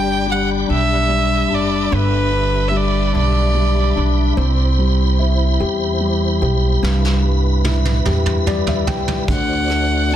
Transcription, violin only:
Already playing: G5
0.31 F#5
0.72 E5
1.54 D5
1.95 B4
2.68 E5
2.76 D5
3.17 D5
9.32 F#5

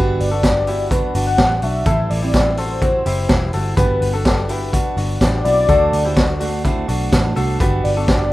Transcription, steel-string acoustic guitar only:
Already playing: G3 B3 D4 F#4 B4
0.31 D4 F#4 B4
0.67 B3 D4 F#4 B4
0.91 B3 D4 F#4 B4
1.14 B3 D4 F#4 B4
1.62 B3 D4 F#4 B4
1.86 A2 E3 G3 C4 E4 C5
2.22 G3 C4 E4 C5
2.57 G3 C4 E4 C5
2.81 G3 C4 E4 C5
3.06 G3 C4 E4 C5
3.54 G3 C4 E4 C5
3.77 G3 B3 D4 F#4 B4
4.13 D4 F#4 B4
4.48 B3 D4 F#4 B4
4.73 B3 D4 F#4 B4
4.97 B3 D4 F#4 B4
5.45 B3 D4 F#4 B4
5.68 D3 F#3 A3 D4 F#4 C5
6.05 A3 D4 F#4 C5
6.40 A3 D4 F#4 C5
6.65 A3 D4 F#4 C5
6.88 A3 D4 F#4 C5
7.35 A3 D4 F#4 C5
7.60 G3 B3 D4 F#4
7.96 B3 D4 F#4

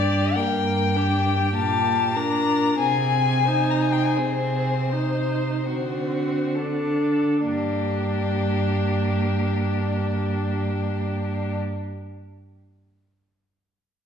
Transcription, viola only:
Already playing: D4
0.36 A#3
0.96 D4
1.55 A#3
2.16 D4
2.80 C4
3.48 D#4
4.19 C4
4.93 D#4
5.72 C4
6.59 D4
7.49 A#3

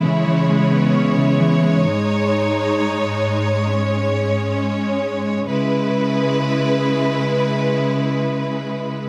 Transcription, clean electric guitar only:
Already playing: E3 G#3 C#4
0.04 C#3
0.26 E3
0.49 G#3
0.71 B3
0.94 C#4
1.17 C#3
1.39 E3
1.63 G#3

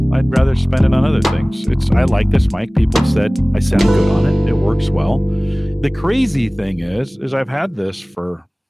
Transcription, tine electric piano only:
Already playing: E3 A#3 D4 G4
0.80 G3 A3 E4
2.95 F#3 A#3 C4
3.71 G3 D4
3.78 E4 F4
3.85 A4 B4

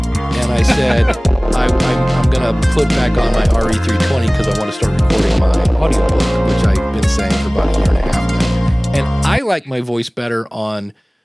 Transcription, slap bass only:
Already playing: A#1
0.15 C#2
1.80 F1
2.35 A1
3.73 F2
4.28 F1
4.83 F1
6.20 A#1
6.75 C#2
8.13 A#1
8.68 A#1
8.96 C#2

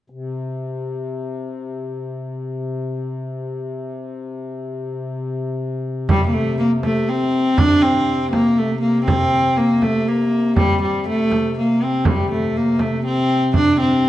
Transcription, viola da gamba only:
6.09 G3
6.27 A#3
6.34 A3
6.59 A#3
6.85 A3
7.09 C4
7.58 D4
7.82 C4
8.32 A#3
8.58 A3
8.81 A#3
9.05 C4
9.57 A#3
9.83 A3
10.08 A#3
10.57 G3
10.82 G3
11.08 A3
11.59 A#3
11.83 C4
12.07 G3
12.31 A3
12.57 A#3
12.81 A3
13.05 C4
13.56 D4
13.80 C4

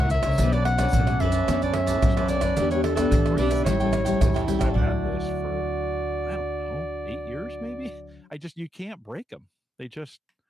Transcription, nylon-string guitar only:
Already playing: C#3 E4 A#4 C#5
0.24 D4 A4 C#5
0.40 B3
0.78 D4 A4 C#5
0.94 F#3
1.08 A4 C#5
1.48 B3 D4 A4 C#5
1.76 A4 C#5
2.04 F#3
2.18 A4 C#5
2.59 E3 B3 D4 G4
2.74 B3 D4 G4
2.99 B3 D4 G4
3.14 B2
3.40 B3 D4 G4
3.66 A2 G3 C#4 E4
3.81 G3 C#4 E4
4.06 G3 C#4 E4
4.20 E3
4.47 G3 C#4 E4
4.70 D3
4.76 F#3
4.85 E4

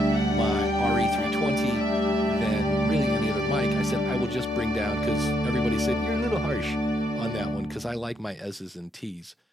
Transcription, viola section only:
Already playing: G3 D4
1.18 G3 D4
3.02 G3 D4
4.36 A3 D4

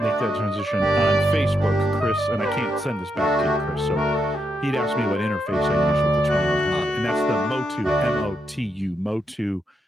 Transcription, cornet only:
0.00 D5
0.20 D#5
0.59 D5
2.00 D#5
2.18 D5
2.38 A#4
2.71 C5
2.78 A#4
3.17 A4
3.38 G4
3.76 A4
3.96 A#4
4.15 A4
4.35 G4
4.74 A4
4.94 A#4
5.15 C5
5.47 D#5
5.53 D5
7.86 D5

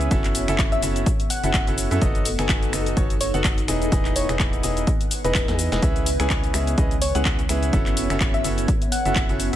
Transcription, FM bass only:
0.11 F#1
0.48 F#1
0.83 F#1
1.44 F#1
1.67 F#1
1.91 F#2
2.02 F#1
2.39 F#1
2.73 F#1
2.97 F#1
3.34 F#1
3.68 E1
3.92 E1
4.29 E1
4.63 E1
5.24 E1
5.48 E2
5.72 E1
5.83 C#2
6.20 C#2
6.54 C#2
6.78 C#2
7.15 C#2
7.49 C#2
7.73 F#1
8.10 F#1
8.44 F#1
9.06 F#1
9.29 F#1

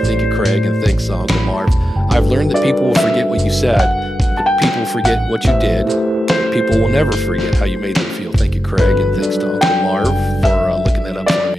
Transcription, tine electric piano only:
Already playing: A3 E4 G4 A4 C5 C#5 D5
1.29 B5
1.54 A5
1.96 G5
2.11 G3 D4 F#4 A4
2.15 B4
2.53 G3 D4 F#4 A4
2.57 A#4
2.64 B4
5.44 A3 E4 G4 B4
5.48 C5
5.85 A3 E4 G4 A4 C5
8.77 G3 D4 F#4 A4
8.81 B4
9.18 F#3 G3 D4 A4
9.23 D5

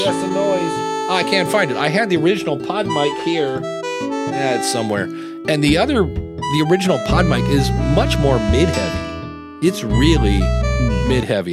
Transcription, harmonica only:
0.06 A4
0.30 A4
2.90 B5
3.13 A5
3.35 G5
3.62 E5
3.83 B4
4.10 A4
4.32 G4
6.42 B5
6.65 G5
6.88 E5
7.14 D5
7.37 B4
7.58 G4
7.81 E4
8.06 E4
9.93 B5
10.16 G5
10.40 E5
10.63 D5
10.89 B4
11.12 A4

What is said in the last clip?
yeah, some noise. I can't find it. I had the original pod mic here. Yeah, it's somewhere. And the other, the original pod mic is much more mid heavy. It's really mid heavy.